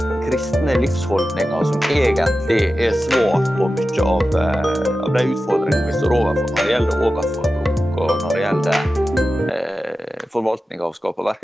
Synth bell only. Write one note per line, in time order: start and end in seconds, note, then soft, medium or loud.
1.19 2.22 D6 medium
2.26 3.09 G6 medium
3.13 3.53 F6 medium
4.64 5.68 D#6 medium
5.72 6.54 G6 loud
6.58 6.99 F6 medium
8.09 9.13 D6 medium
9.17 9.50 G6 medium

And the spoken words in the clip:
kristne livsholdninga som egentlig er svar på mye av, av, de utfordringene vi står overfor når det gjelder overforbruk og når det gjelder eh, forvaltning av skaperverk.